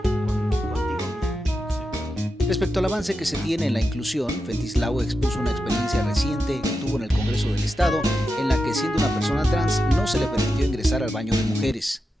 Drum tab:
CC |----------|----------|----------|x---------|
HH |xxxxxxxxxx|xxxxxxxxxx|xxxxxxxxxx|-xxxxxxxxx|
SD |----r---r-|----r---r-|----oo--o-|--o-oo--o-|
BD |oooo-ooo--|oo----o---|oooo-ooo--|o--o--o---|

CC |----------|
HH |xxxxxxxxxx|
SD |-o-oo---o-|
BD |o-o--oo---|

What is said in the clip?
con, contigo mismo. Respecto al avance que se tiene en la inclusión, Fentislao expuso una experiencia reciente que tuvo en el Congreso del Estado, en la que siendo una persona trans no se le permitió ingresar al baño de mujeres.